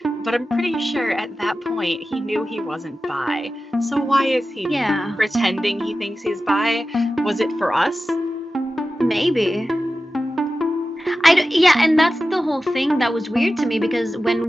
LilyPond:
\new Staff \with { instrumentName = "Synth pluck" } { \time 7/8 \key bes \lydian \tempo 4 = 131 d'4 bes8 d'8 e'4 f'8 | e'4 c'8 d'8 e'4 f'8 | d'4 bes8 d'8 e'4 f'8 | d'4 bes8 d'8 e'4 f'8 |
d'4 bes8 d'8 e'4 f'8 | e'4 c'8 d'8 e'4 f'8 | e'4 c'8 d'8 e'4 f'8 | d'4 bes8 d'8 e'4 f'8 |
d'4 bes8 d'8 e'4 f'8 | }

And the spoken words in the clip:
but I'm pretty sure at that point he knew he wasn't bi. So why is he yeah pretending he thinks he's bi? Was it for us? maybe mm. I d- yeah, and that's the whole thing that was weird to me because when